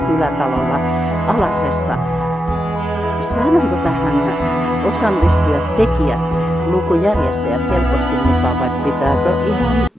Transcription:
Already playing: viola E3, hammered dulcimer B3 D4 F#4 G#4 B4, clarinet C#4
0.01 upright bass B1, hammered dulcimer E4
0.29 hammered dulcimer D4
0.55 upright bass E2, clarinet B3, hammered dulcimer E4
0.83 hammered dulcimer B3
1.10 clarinet G#3, hammered dulcimer G#4
1.37 upright bass E2, clarinet G#3, hammered dulcimer B3
1.80 clarinet F#3
1.93 upright bass B1, clarinet E3, hammered dulcimer G#4
2.20 hammered dulcimer B3
2.48 upright bass E2, viola G#3, hammered dulcimer G#4
2.75 hammered dulcimer B3
3.03 hammered dulcimer E4
3.30 upright bass E2, viola E3, clarinet G#3, hammered dulcimer B3
3.58 clarinet C#4
3.85 upright bass B1, hammered dulcimer E4
4.12 hammered dulcimer D4
4.40 upright bass E2, clarinet B3, hammered dulcimer E4
4.67 hammered dulcimer B3
4.95 clarinet G#3, hammered dulcimer G#4
5.22 upright bass E2, clarinet G#3, hammered dulcimer B3
5.66 clarinet F#3
5.77 upright bass B1, clarinet E3, hammered dulcimer G#4
6.04 hammered dulcimer B3
6.31 upright bass E2, hammered dulcimer G#4
6.59 viola F#3, hammered dulcimer B3
6.86 viola G#3, hammered dulcimer E4
7.14 upright bass E2, clarinet G#3, viola B3, hammered dulcimer B3, frame drum
7.43 clarinet C#4
7.68 upright bass B1, hammered dulcimer E4
7.96 hammered dulcimer D4, frame drum
8.24 upright bass E2, clarinet B3, hammered dulcimer E4
8.51 hammered dulcimer B3, frame drum
8.78 clarinet G#3, hammered dulcimer G#4
9.06 upright bass E2, clarinet G#3, viola B3, hammered dulcimer B3, frame drum
9.47 clarinet F#3
9.60 upright bass B1, clarinet E3, hammered dulcimer G#4

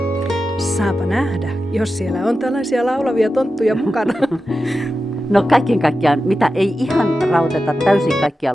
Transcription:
Already playing: tine electric piano F#2 A#3 C#4 E4 G#4, nylon-string guitar C#5
0.30 nylon-string guitar A#4
0.57 tine electric piano F#2 A#3 C#4 E4 G#4
2.07 tine electric piano A#3 C#4 D#4 F#4
2.97 tine electric piano A#3 C#4 D#4 F#4
4.47 tine electric piano B2 A#3 C#4 D#4 F#4
5.38 tine electric piano B2 A#3 C#4 D#4 F#4
6.87 tine electric piano C#3 B3 E4 G#4 D#5, nylon-string guitar E4
7.20 nylon-string guitar F#4
7.50 nylon-string guitar G#4
7.78 tine electric piano C#3 B3 D#4 E4 G#4, nylon-string guitar B4
8.10 nylon-string guitar C#5

